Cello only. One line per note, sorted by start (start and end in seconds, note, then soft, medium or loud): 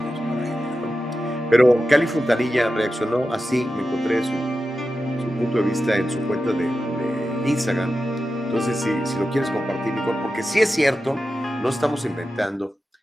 0.07 0.92 C4 medium
0.90 1.78 A#3 medium
1.76 3.01 D#4 medium
3.44 4.79 C4 loud
4.78 4.89 D4 medium
4.87 4.98 C4 medium
4.96 5.07 A#3 medium
5.05 5.16 C4 medium
5.14 6.42 A#3 loud
6.43 6.86 C4 medium
6.84 9.42 A#3 loud
9.45 10.32 G3 medium
10.30 10.74 G#3 medium
10.72 11.17 A#3 medium
11.16 11.60 C4 medium
11.59 12.01 A#3 medium
12.01 12.46 A#3 medium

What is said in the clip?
a Dios, para ella, ¿no? Pero Cali Fontanilla reaccionó así, me encontré su, su punto de vista en su cuenta de, de Instagram. Entonces, si, si, lo quieres compartir, Nicole, porque sí es cierto, no estamos inventando,